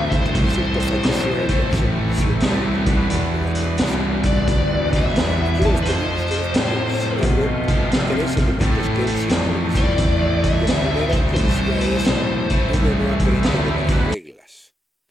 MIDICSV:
0, 0, Header, 1, 7, 480
1, 0, Start_track
1, 0, Key_signature, 0, "minor"
1, 0, Tempo, 688863
1, 245, Time_signature, 4, 2, 24, 8
1, 9855, End_track
2, 0, Start_track
2, 0, Title_t, "Lead electric guitar"
2, 0, Program_c, 0, 29
2, 0, Note_on_c, 0, 76, 102
2, 70, Note_on_c, 0, 72, 78
2, 91, Note_off_c, 0, 76, 0
2, 229, Note_off_c, 0, 72, 0
2, 238, Note_on_c, 0, 72, 65
2, 1173, Note_off_c, 0, 72, 0
2, 2970, Note_on_c, 0, 74, 75
2, 3416, Note_off_c, 0, 74, 0
2, 3456, Note_on_c, 0, 76, 92
2, 3939, Note_on_c, 0, 81, 87
2, 3941, Note_off_c, 0, 76, 0
2, 3973, Note_off_c, 0, 81, 0
2, 4058, Note_on_c, 0, 71, 59
2, 4086, Note_off_c, 0, 71, 0
2, 4103, Note_on_c, 0, 72, 75
2, 5024, Note_off_c, 0, 72, 0
2, 6809, Note_on_c, 0, 74, 87
2, 7271, Note_on_c, 0, 76, 100
2, 7298, Note_off_c, 0, 74, 0
2, 7739, Note_on_c, 0, 72, 69
2, 7770, Note_off_c, 0, 76, 0
2, 7786, Note_off_c, 0, 72, 0
2, 7900, Note_on_c, 0, 72, 67
2, 8845, Note_off_c, 0, 72, 0
2, 9855, End_track
3, 0, Start_track
3, 0, Title_t, "Tonewheel organ"
3, 0, Program_c, 1, 16
3, 0, Note_on_c, 1, 57, 68
3, 0, Note_on_c, 1, 60, 63
3, 0, Note_on_c, 1, 64, 64
3, 0, Note_on_c, 1, 72, 60
3, 222, Note_off_c, 1, 64, 0
3, 223, Note_off_c, 1, 60, 0
3, 224, Note_off_c, 1, 57, 0
3, 225, Note_off_c, 1, 72, 0
3, 245, Note_on_c, 1, 60, 62
3, 255, Note_on_c, 1, 64, 63
3, 257, Note_on_c, 1, 57, 64
3, 1984, Note_off_c, 1, 60, 0
3, 1986, Note_off_c, 1, 64, 0
3, 1988, Note_off_c, 1, 57, 0
3, 1993, Note_on_c, 1, 55, 65
3, 1994, Note_on_c, 1, 59, 67
3, 1994, Note_on_c, 1, 64, 60
3, 1994, Note_on_c, 1, 71, 59
3, 3895, Note_off_c, 1, 55, 0
3, 3895, Note_off_c, 1, 59, 0
3, 3895, Note_off_c, 1, 71, 0
3, 3896, Note_off_c, 1, 64, 0
3, 3902, Note_on_c, 1, 72, 60
3, 3903, Note_on_c, 1, 57, 70
3, 3907, Note_on_c, 1, 65, 70
3, 5972, Note_off_c, 1, 57, 0
3, 5972, Note_off_c, 1, 72, 0
3, 5975, Note_off_c, 1, 65, 0
3, 6001, Note_on_c, 1, 60, 61
3, 6004, Note_on_c, 1, 57, 65
3, 6004, Note_on_c, 1, 64, 68
3, 6005, Note_on_c, 1, 72, 64
3, 7904, Note_off_c, 1, 60, 0
3, 7905, Note_off_c, 1, 57, 0
3, 7905, Note_off_c, 1, 64, 0
3, 7905, Note_off_c, 1, 72, 0
3, 7933, Note_on_c, 1, 60, 63
3, 7941, Note_on_c, 1, 57, 67
3, 7944, Note_on_c, 1, 64, 65
3, 9673, Note_off_c, 1, 60, 0
3, 9674, Note_off_c, 1, 57, 0
3, 9675, Note_off_c, 1, 64, 0
3, 9679, Note_on_c, 1, 71, 65
3, 9684, Note_on_c, 1, 55, 64
3, 9684, Note_on_c, 1, 59, 67
3, 9687, Note_on_c, 1, 64, 69
3, 9855, Note_off_c, 1, 55, 0
3, 9855, Note_off_c, 1, 59, 0
3, 9855, Note_off_c, 1, 64, 0
3, 9855, Note_off_c, 1, 71, 0
3, 9855, End_track
4, 0, Start_track
4, 0, Title_t, "Overdriven electric guitar"
4, 0, Program_c, 2, 29
4, 0, Note_on_c, 2, 45, 70
4, 0, Note_on_c, 2, 52, 70
4, 0, Note_on_c, 2, 57, 83
4, 229, Note_off_c, 2, 45, 0
4, 237, Note_on_c, 2, 45, 79
4, 245, Note_off_c, 2, 57, 0
4, 249, Note_off_c, 2, 52, 0
4, 252, Note_on_c, 2, 52, 89
4, 265, Note_on_c, 2, 57, 97
4, 1018, Note_off_c, 2, 45, 0
4, 1030, Note_off_c, 2, 57, 0
4, 1038, Note_on_c, 2, 57, 83
4, 1051, Note_off_c, 2, 52, 0
4, 1054, Note_on_c, 2, 52, 78
4, 1064, Note_on_c, 2, 45, 69
4, 1671, Note_off_c, 2, 45, 0
4, 1673, Note_off_c, 2, 57, 0
4, 1679, Note_on_c, 2, 45, 67
4, 1681, Note_off_c, 2, 52, 0
4, 1695, Note_on_c, 2, 52, 71
4, 1707, Note_on_c, 2, 57, 78
4, 1979, Note_off_c, 2, 45, 0
4, 1986, Note_off_c, 2, 52, 0
4, 1993, Note_off_c, 2, 57, 0
4, 2005, Note_on_c, 2, 40, 80
4, 2018, Note_on_c, 2, 47, 81
4, 2031, Note_on_c, 2, 52, 73
4, 2634, Note_off_c, 2, 40, 0
4, 2642, Note_off_c, 2, 47, 0
4, 2642, Note_on_c, 2, 40, 72
4, 2649, Note_off_c, 2, 52, 0
4, 2653, Note_on_c, 2, 47, 67
4, 2666, Note_on_c, 2, 52, 76
4, 3419, Note_off_c, 2, 40, 0
4, 3424, Note_off_c, 2, 47, 0
4, 3427, Note_off_c, 2, 52, 0
4, 3436, Note_on_c, 2, 52, 84
4, 3453, Note_on_c, 2, 47, 68
4, 3464, Note_on_c, 2, 40, 62
4, 3897, Note_off_c, 2, 52, 0
4, 3906, Note_off_c, 2, 47, 0
4, 3912, Note_off_c, 2, 40, 0
4, 3916, Note_on_c, 2, 41, 83
4, 3926, Note_on_c, 2, 48, 84
4, 3936, Note_on_c, 2, 53, 101
4, 4546, Note_off_c, 2, 41, 0
4, 4555, Note_off_c, 2, 48, 0
4, 4555, Note_on_c, 2, 41, 62
4, 4560, Note_off_c, 2, 53, 0
4, 4568, Note_on_c, 2, 48, 71
4, 4581, Note_on_c, 2, 53, 72
4, 5335, Note_off_c, 2, 41, 0
4, 5342, Note_off_c, 2, 48, 0
4, 5343, Note_off_c, 2, 53, 0
4, 5351, Note_on_c, 2, 53, 85
4, 5367, Note_on_c, 2, 48, 75
4, 5376, Note_on_c, 2, 41, 58
4, 5815, Note_off_c, 2, 53, 0
4, 5823, Note_off_c, 2, 48, 0
4, 5828, Note_off_c, 2, 41, 0
4, 5995, Note_on_c, 2, 45, 75
4, 6008, Note_on_c, 2, 52, 83
4, 6021, Note_on_c, 2, 57, 95
4, 6788, Note_off_c, 2, 57, 0
4, 6791, Note_on_c, 2, 57, 77
4, 6799, Note_off_c, 2, 52, 0
4, 6802, Note_on_c, 2, 52, 71
4, 6812, Note_off_c, 2, 45, 0
4, 6815, Note_on_c, 2, 45, 69
4, 7424, Note_off_c, 2, 45, 0
4, 7429, Note_off_c, 2, 57, 0
4, 7432, Note_on_c, 2, 45, 72
4, 7444, Note_off_c, 2, 52, 0
4, 7447, Note_on_c, 2, 52, 74
4, 7457, Note_on_c, 2, 57, 84
4, 7908, Note_off_c, 2, 45, 0
4, 7916, Note_on_c, 2, 45, 90
4, 7920, Note_off_c, 2, 57, 0
4, 7928, Note_off_c, 2, 52, 0
4, 7931, Note_on_c, 2, 52, 87
4, 7942, Note_on_c, 2, 57, 92
4, 8698, Note_off_c, 2, 45, 0
4, 8703, Note_off_c, 2, 57, 0
4, 8711, Note_on_c, 2, 57, 80
4, 8721, Note_off_c, 2, 52, 0
4, 8724, Note_on_c, 2, 52, 80
4, 8736, Note_on_c, 2, 45, 69
4, 9348, Note_off_c, 2, 45, 0
4, 9351, Note_off_c, 2, 57, 0
4, 9357, Note_off_c, 2, 52, 0
4, 9357, Note_on_c, 2, 45, 62
4, 9372, Note_on_c, 2, 52, 73
4, 9380, Note_on_c, 2, 57, 81
4, 9659, Note_off_c, 2, 45, 0
4, 9667, Note_off_c, 2, 52, 0
4, 9671, Note_off_c, 2, 57, 0
4, 9674, Note_on_c, 2, 40, 87
4, 9688, Note_on_c, 2, 47, 92
4, 9697, Note_on_c, 2, 52, 86
4, 9855, Note_off_c, 2, 40, 0
4, 9855, Note_off_c, 2, 47, 0
4, 9855, Note_off_c, 2, 52, 0
4, 9855, End_track
5, 0, Start_track
5, 0, Title_t, "Fingered electric bass"
5, 0, Program_c, 3, 33
5, 0, Note_on_c, 3, 38, 96
5, 229, Note_off_c, 3, 38, 0
5, 246, Note_on_c, 3, 36, 82
5, 711, Note_off_c, 3, 36, 0
5, 720, Note_on_c, 3, 35, 80
5, 1016, Note_off_c, 3, 35, 0
5, 1203, Note_on_c, 3, 33, 87
5, 1669, Note_off_c, 3, 33, 0
5, 1685, Note_on_c, 3, 36, 99
5, 2150, Note_off_c, 3, 36, 0
5, 2166, Note_on_c, 3, 40, 73
5, 2630, Note_off_c, 3, 40, 0
5, 2646, Note_on_c, 3, 36, 80
5, 3109, Note_off_c, 3, 36, 0
5, 3120, Note_on_c, 3, 38, 80
5, 3586, Note_off_c, 3, 38, 0
5, 3600, Note_on_c, 3, 40, 90
5, 4066, Note_off_c, 3, 40, 0
5, 4082, Note_on_c, 3, 41, 78
5, 4547, Note_off_c, 3, 41, 0
5, 4561, Note_on_c, 3, 45, 70
5, 5026, Note_off_c, 3, 45, 0
5, 5040, Note_on_c, 3, 47, 74
5, 5506, Note_off_c, 3, 47, 0
5, 5522, Note_on_c, 3, 48, 92
5, 5987, Note_off_c, 3, 48, 0
5, 5997, Note_on_c, 3, 45, 75
5, 6465, Note_off_c, 3, 45, 0
5, 6475, Note_on_c, 3, 41, 74
5, 6944, Note_off_c, 3, 41, 0
5, 6961, Note_on_c, 3, 40, 79
5, 7427, Note_off_c, 3, 40, 0
5, 7439, Note_on_c, 3, 38, 88
5, 7907, Note_off_c, 3, 38, 0
5, 7918, Note_on_c, 3, 36, 83
5, 8387, Note_off_c, 3, 36, 0
5, 8403, Note_on_c, 3, 35, 77
5, 8698, Note_off_c, 3, 35, 0
5, 8877, Note_on_c, 3, 36, 82
5, 9347, Note_off_c, 3, 36, 0
5, 9363, Note_on_c, 3, 38, 90
5, 9831, Note_off_c, 3, 38, 0
5, 9855, End_track
6, 0, Start_track
6, 0, Title_t, "Muted fingered electric bass strokes"
6, 1041, Note_on_c, 9, 29, 35
6, 1111, Note_off_c, 9, 29, 0
6, 8713, Note_on_c, 9, 29, 38
6, 8783, Note_off_c, 9, 29, 0
6, 9855, End_track
7, 0, Start_track
7, 0, Title_t, "Drums"
7, 81, Note_on_c, 9, 36, 79
7, 81, Note_on_c, 9, 42, 52
7, 151, Note_off_c, 9, 36, 0
7, 151, Note_off_c, 9, 42, 0
7, 242, Note_on_c, 9, 42, 69
7, 244, Note_on_c, 9, 36, 99
7, 312, Note_off_c, 9, 42, 0
7, 313, Note_off_c, 9, 36, 0
7, 555, Note_on_c, 9, 42, 52
7, 625, Note_off_c, 9, 42, 0
7, 719, Note_on_c, 9, 42, 81
7, 731, Note_on_c, 9, 38, 103
7, 789, Note_off_c, 9, 42, 0
7, 800, Note_off_c, 9, 38, 0
7, 1035, Note_on_c, 9, 42, 55
7, 1040, Note_on_c, 9, 36, 76
7, 1104, Note_off_c, 9, 42, 0
7, 1110, Note_off_c, 9, 36, 0
7, 1202, Note_on_c, 9, 42, 66
7, 1204, Note_on_c, 9, 36, 105
7, 1271, Note_off_c, 9, 42, 0
7, 1274, Note_off_c, 9, 36, 0
7, 1512, Note_on_c, 9, 42, 56
7, 1519, Note_on_c, 9, 36, 74
7, 1582, Note_off_c, 9, 42, 0
7, 1588, Note_off_c, 9, 36, 0
7, 1674, Note_on_c, 9, 42, 63
7, 1686, Note_on_c, 9, 38, 102
7, 1744, Note_off_c, 9, 42, 0
7, 1756, Note_off_c, 9, 38, 0
7, 1994, Note_on_c, 9, 42, 55
7, 1997, Note_on_c, 9, 36, 99
7, 2064, Note_off_c, 9, 42, 0
7, 2067, Note_off_c, 9, 36, 0
7, 2159, Note_on_c, 9, 42, 85
7, 2229, Note_off_c, 9, 42, 0
7, 2472, Note_on_c, 9, 42, 62
7, 2541, Note_off_c, 9, 42, 0
7, 2631, Note_on_c, 9, 42, 90
7, 2643, Note_on_c, 9, 38, 110
7, 2701, Note_off_c, 9, 42, 0
7, 2713, Note_off_c, 9, 38, 0
7, 2950, Note_on_c, 9, 42, 65
7, 2955, Note_on_c, 9, 36, 80
7, 3019, Note_off_c, 9, 42, 0
7, 3025, Note_off_c, 9, 36, 0
7, 3117, Note_on_c, 9, 42, 78
7, 3119, Note_on_c, 9, 36, 96
7, 3187, Note_off_c, 9, 42, 0
7, 3189, Note_off_c, 9, 36, 0
7, 3432, Note_on_c, 9, 42, 58
7, 3435, Note_on_c, 9, 36, 78
7, 3502, Note_off_c, 9, 42, 0
7, 3505, Note_off_c, 9, 36, 0
7, 3594, Note_on_c, 9, 42, 70
7, 3606, Note_on_c, 9, 38, 100
7, 3663, Note_off_c, 9, 42, 0
7, 3675, Note_off_c, 9, 38, 0
7, 3913, Note_on_c, 9, 42, 60
7, 3914, Note_on_c, 9, 36, 100
7, 3982, Note_off_c, 9, 42, 0
7, 3983, Note_off_c, 9, 36, 0
7, 4078, Note_on_c, 9, 42, 79
7, 4148, Note_off_c, 9, 42, 0
7, 4393, Note_on_c, 9, 42, 51
7, 4463, Note_off_c, 9, 42, 0
7, 4556, Note_on_c, 9, 42, 81
7, 4568, Note_on_c, 9, 38, 114
7, 4626, Note_off_c, 9, 42, 0
7, 4638, Note_off_c, 9, 38, 0
7, 4874, Note_on_c, 9, 42, 53
7, 4944, Note_off_c, 9, 42, 0
7, 5034, Note_on_c, 9, 42, 78
7, 5037, Note_on_c, 9, 36, 106
7, 5104, Note_off_c, 9, 42, 0
7, 5107, Note_off_c, 9, 36, 0
7, 5351, Note_on_c, 9, 42, 56
7, 5354, Note_on_c, 9, 36, 81
7, 5421, Note_off_c, 9, 42, 0
7, 5424, Note_off_c, 9, 36, 0
7, 5515, Note_on_c, 9, 42, 68
7, 5527, Note_on_c, 9, 38, 94
7, 5584, Note_off_c, 9, 42, 0
7, 5596, Note_off_c, 9, 38, 0
7, 5830, Note_on_c, 9, 42, 55
7, 5834, Note_on_c, 9, 36, 79
7, 5842, Note_on_c, 9, 38, 28
7, 5899, Note_off_c, 9, 42, 0
7, 5904, Note_off_c, 9, 36, 0
7, 5911, Note_off_c, 9, 38, 0
7, 5997, Note_on_c, 9, 42, 83
7, 5998, Note_on_c, 9, 36, 100
7, 6067, Note_off_c, 9, 42, 0
7, 6068, Note_off_c, 9, 36, 0
7, 6318, Note_on_c, 9, 42, 53
7, 6388, Note_off_c, 9, 42, 0
7, 6477, Note_on_c, 9, 42, 89
7, 6488, Note_on_c, 9, 38, 114
7, 6546, Note_off_c, 9, 42, 0
7, 6558, Note_off_c, 9, 38, 0
7, 6795, Note_on_c, 9, 36, 84
7, 6795, Note_on_c, 9, 42, 64
7, 6865, Note_off_c, 9, 36, 0
7, 6865, Note_off_c, 9, 42, 0
7, 6952, Note_on_c, 9, 42, 77
7, 6958, Note_on_c, 9, 36, 93
7, 7022, Note_off_c, 9, 42, 0
7, 7028, Note_off_c, 9, 36, 0
7, 7271, Note_on_c, 9, 42, 62
7, 7274, Note_on_c, 9, 36, 71
7, 7341, Note_off_c, 9, 42, 0
7, 7344, Note_off_c, 9, 36, 0
7, 7434, Note_on_c, 9, 42, 77
7, 7446, Note_on_c, 9, 38, 90
7, 7504, Note_off_c, 9, 42, 0
7, 7515, Note_off_c, 9, 38, 0
7, 7750, Note_on_c, 9, 42, 64
7, 7755, Note_on_c, 9, 36, 84
7, 7820, Note_off_c, 9, 42, 0
7, 7825, Note_off_c, 9, 36, 0
7, 7915, Note_on_c, 9, 42, 86
7, 7919, Note_on_c, 9, 36, 107
7, 7985, Note_off_c, 9, 42, 0
7, 7989, Note_off_c, 9, 36, 0
7, 8228, Note_on_c, 9, 42, 61
7, 8298, Note_off_c, 9, 42, 0
7, 8393, Note_on_c, 9, 42, 85
7, 8405, Note_on_c, 9, 38, 108
7, 8462, Note_off_c, 9, 42, 0
7, 8474, Note_off_c, 9, 38, 0
7, 8707, Note_on_c, 9, 42, 62
7, 8714, Note_on_c, 9, 36, 72
7, 8777, Note_off_c, 9, 42, 0
7, 8784, Note_off_c, 9, 36, 0
7, 8871, Note_on_c, 9, 42, 77
7, 8878, Note_on_c, 9, 36, 94
7, 8940, Note_off_c, 9, 42, 0
7, 8948, Note_off_c, 9, 36, 0
7, 9194, Note_on_c, 9, 42, 57
7, 9196, Note_on_c, 9, 36, 71
7, 9264, Note_off_c, 9, 42, 0
7, 9266, Note_off_c, 9, 36, 0
7, 9357, Note_on_c, 9, 42, 68
7, 9369, Note_on_c, 9, 38, 102
7, 9427, Note_off_c, 9, 42, 0
7, 9438, Note_off_c, 9, 38, 0
7, 9675, Note_on_c, 9, 42, 58
7, 9676, Note_on_c, 9, 36, 96
7, 9745, Note_off_c, 9, 42, 0
7, 9746, Note_off_c, 9, 36, 0
7, 9855, End_track
0, 0, End_of_file